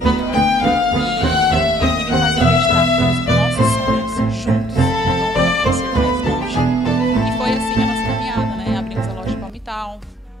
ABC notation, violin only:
X:1
M:4/4
L:1/16
Q:1/4=101
K:Am
V:1 name="Violin"
B2 g2 f4 ^f2 e2 ^d2 f2 | e6 d2 c4 z4 | A4 d2 c2 B2 A G ^G2 A B | A12 z4 |]